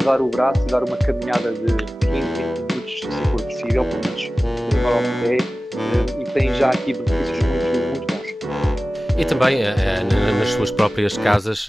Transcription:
Already playing: grand piano F#3 B3 D4
0.00 vibraphone A4, snare, closed hi-hat
0.32 grand piano F#3 B3 D4, vibraphone B4, closed hi-hat
0.55 kick, closed hi-hat
0.67 vibraphone D5, closed hi-hat
0.86 snare, closed hi-hat
1.00 kick, closed hi-hat
1.21 grand piano F#3 B3 D4, vibraphone C#5, closed hi-hat
1.33 vibraphone B4, snare, closed hi-hat
1.55 closed hi-hat
1.67 grand piano G3 B3 E4, kick, closed hi-hat
1.88 closed hi-hat
2.00 baritone saxophone E2, grand piano G3 B3 E4, vibraphone B4, kick, closed hi-hat
2.22 snare, closed hi-hat
2.33 grand piano G3 B3 E4, closed hi-hat
2.56 closed hi-hat
2.70 vibraphone A4, snare, closed hi-hat
3.02 baritone saxophone D2, grand piano C#3 D3 F#3 A3 F#4, vibraphone B4, closed hi-hat
3.25 kick, closed hi-hat
3.37 vibraphone D5, closed hi-hat
3.56 closed hi-hat
3.70 baritone saxophone E2, kick, closed hi-hat
3.91 grand piano D3 F#3 A3 C#4 F#4, vibraphone C#5, closed hi-hat
4.03 vibraphone B4, snare, closed hi-hat
4.25 closed hi-hat
4.37 baritone saxophone A#2, kick, closed hi-hat
4.57 closed hi-hat
4.70 baritone saxophone B2, grand piano F#3 B3 D4, vibraphone B4, kick, closed hi-hat
4.91 closed hi-hat
5.04 grand piano F#3 B3 D4, closed hi-hat
5.25 closed hi-hat
5.39 vibraphone A4, snare, closed hi-hat
5.72 baritone saxophone A2, grand piano F#3 B3 D4, vibraphone B4, closed hi-hat
5.94 kick, closed hi-hat
6.07 vibraphone D5, closed hi-hat
6.26 snare, closed hi-hat
6.40 baritone saxophone B2, kick, closed hi-hat
6.60 grand piano F#3 B3 D4, vibraphone C#5, closed hi-hat
6.72 vibraphone B4, snare, closed hi-hat
6.95 closed hi-hat
7.06 baritone saxophone E2, grand piano G3 B3 E4, kick, closed hi-hat
7.27 closed hi-hat
7.40 baritone saxophone E2, grand piano G3 B3 E4, vibraphone B4, kick, closed hi-hat
7.61 snare, closed hi-hat
7.73 grand piano G3 B3 E4, closed hi-hat
7.95 closed hi-hat
8.08 vibraphone A4, snare, closed hi-hat
8.28 closed hi-hat
8.41 baritone saxophone D2, grand piano C#3 D3 F#3 A3 F#4, vibraphone B4, closed hi-hat
8.64 kick, closed hi-hat
8.76 vibraphone D5, closed hi-hat
8.95 closed hi-hat
9.09 baritone saxophone E2, kick, closed hi-hat
9.30 grand piano D3 F#3 A3 C#4 F#4, vibraphone C#5, closed hi-hat
9.42 vibraphone B4, snare, closed hi-hat
9.64 closed hi-hat
9.77 baritone saxophone A#2, kick, closed hi-hat
9.96 closed hi-hat
10.09 baritone saxophone B2, grand piano F#3 B3 D4, vibraphone B4, kick, closed hi-hat, maracas
10.30 closed hi-hat, high woodblock
10.43 grand piano F#3 B3 D4, closed hi-hat, maracas
10.65 closed hi-hat
10.78 vibraphone A4, snare, closed hi-hat, maracas
11.11 baritone saxophone A2, grand piano F#3 B3 D4, vibraphone B4, closed hi-hat, maracas
11.33 kick, closed hi-hat

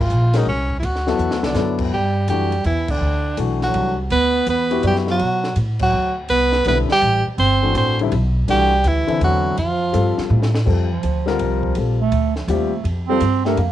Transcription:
0.01 tenor saxophone F4
0.10 upright bass A#1, hi-hat pedal
0.34 grand piano G#3 C#4 F#4 A#4, tenor saxophone D#4, snare, ride
0.46 upright bass C2, tenor saxophone C#4
0.70 kick
0.79 upright bass D2, tenor saxophone E4, ride
0.85 tenor saxophone F#4
0.96 snare
1.07 grand piano F#3 B3 E4 A4, snare
1.18 upright bass E2, hi-hat pedal
1.30 upright bass D2, snare
1.43 upright bass C2, bass clarinet D3, tenor saxophone D4, snare
1.54 upright bass F#2, grand piano F#3 B3 E4 A4, snare, hi-hat pedal
1.78 kick, crash
1.91 upright bass G2, bass clarinet G3, tenor saxophone G4
2.28 upright bass F#2, grand piano E3 A3 D4 F#4, bass clarinet G3, tenor saxophone G4, hi-hat pedal, ride
2.52 ride
2.64 upright bass E2, bass clarinet E3, tenor saxophone E4, ride
2.88 bass clarinet D3, tenor saxophone D4, kick, crash
3.00 upright bass D2
3.37 upright bass B1, grand piano E3 A3 D4 F#4, hi-hat pedal, ride
3.61 bass clarinet F#3, tenor saxophone F#4, snare
3.74 upright bass C2, ride
4.10 upright bass D2, bass clarinet B3, tenor saxophone B4, ride
4.47 upright bass E2, bass clarinet B3, tenor saxophone B4, hi-hat pedal, ride
4.71 grand piano B3 E4 F#4 G4, ride
4.83 upright bass F#2, bass clarinet G3, tenor saxophone G4, ride
4.96 snare
5.07 bass clarinet F#3, snare
5.12 tenor saxophone F#4
5.19 upright bass B2, ride
5.44 snare
5.56 upright bass A2, hi-hat pedal, ride
5.79 bass clarinet F#3, tenor saxophone F#4, kick, crash
5.93 upright bass D2
6.29 upright bass C2, bass clarinet B3, tenor saxophone B4, ride
6.52 snare
6.64 upright bass B1, grand piano D3 G3 C4 E4, bass clarinet B3, tenor saxophone B4, hi-hat pedal, ride
6.89 bass clarinet G3, tenor saxophone G4, muted upright bass stroke, snare
7.01 upright bass A1, ride
7.27 muted upright bass stroke
7.38 upright bass G1, bass clarinet C4, tenor saxophone C5, ride
7.62 grand piano E3 A3 D4 F#4
7.75 upright bass A1, bass clarinet C4, tenor saxophone C5, hi-hat pedal, ride
7.99 grand piano D3 G3 C4 E4, ride
8.12 upright bass B1, ride
8.48 upright bass C2, grand piano E3 A3 D4 F#4, bass clarinet G3, tenor saxophone G4, ride
8.84 upright bass D2, bass clarinet E3, tenor saxophone E4, hi-hat pedal, ride
9.07 grand piano D3 E3 C4 E4, muted upright bass stroke, ride
9.21 upright bass E2, bass clarinet F#3, tenor saxophone F#4, ride
9.57 upright bass F2, bass clarinet F3, tenor saxophone F4, ride
9.93 upright bass G2, grand piano G3 C4 F4 A4, hi-hat pedal, ride
10.18 muted upright bass stroke, snare
10.30 upright bass A2
10.42 snare
10.54 snare
10.66 upright bass F2, grand piano G3 C4 F4 A4, kick, crash
10.90 bass clarinet F3
11.03 upright bass D2, hi-hat pedal, ride
11.26 bass clarinet D3, grand piano G3 C4 F4 A#4, snare
11.39 upright bass C2, bass clarinet F3, ride
11.63 kick
11.75 upright bass A#1, grand piano G3 C4 F4 A4, ride
12.01 bass clarinet A3
12.11 upright bass D2, ride
12.36 bass clarinet F3, snare
12.48 upright bass D#2, grand piano G3 C4 F4 G4, bass clarinet A3, hi-hat pedal, ride
12.84 upright bass F2, ride
13.08 grand piano G3 C4 F4 A4, bass clarinet C4
13.21 upright bass G2, hi-hat pedal, ride
13.45 grand piano A3 D4 G4 A#4, bass clarinet A3, snare
13.57 upright bass F2, bass clarinet A#3, ride

